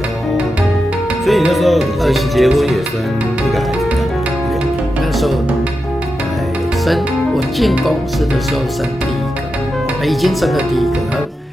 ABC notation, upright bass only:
X:1
M:4/4
L:1/8
Q:1/4=171
K:C#mix
V:1 name="Upright bass" clef=bass
B,,,3 F,,3 E,,2- | E,,3 A,,,2 =D,, ^D,,2- | D,,3 A,,,3 C,,2- | C,,3 G,,,2 B,,, C,,2- |
[K:Db] ^C,,3 F,,3 F,,2- | F,,3 C,,3 B,,,2- | B,,,3 D,,3 A,,,2- | A,,,3 ^C,,3 G,,2 |]